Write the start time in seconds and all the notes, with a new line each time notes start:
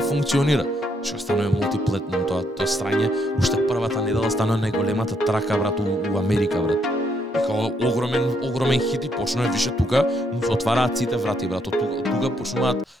0.00 A#3 C#4 F4 A#4
0.31 A#3 C#4 F4
0.64 A#4
0.82 A#3 C#4 F4
1.29 A#3 C#4 F4 G#4
1.62 C4 D#4 G4
2.13 C4 D#4 G4 A#4
2.59 C4 D#4 G4
2.92 C4 D#4 G4
3.43 C4 D#4 F4 G4
3.57 G4
3.90 C4 D#4 G4
4.22 A#3 D#4 G#4
4.74 A#3 D#4 G#4 A#4
5.20 A#3 D#4 G#4
5.53 A#3 D#4 G#4
5.86 A#4
6.04 A#3 D#4 G#4
6.37 G#4
6.51 A#3 D#4 G#4
6.69 G#4
6.83 A#3 C#4 F4
7.34 A#3 C#4 F4 C#5
7.81 A#3 C#4 F4 A#4
8.14 A#3 C#4 F4 A#4
8.65 A#3 C#4 F4 G#4
8.79 A#4
9.12 A#3 C#4 F4
9.44 A#3 C#4 F4
9.95 A#3 C#4 F4 C#5
10.42 A#3 C#4 F4 A#4
10.75 A#3 C#4 F4
11.07 A#4
11.25 A#3 C#4 F4
11.72 A#3 C#4 F4 G#4
12.05 G3 C4 D#4
12.56 G3 C4 D#4 A#4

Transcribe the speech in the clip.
функционира. Што станува мултиплетнам тоа тоа страње, уште првата недела станува најголемата трака брат у, у Америка брат. И као огромен огромен хит и почнува више тука му се отвараат сите врати брат. Тука, тука почнуваат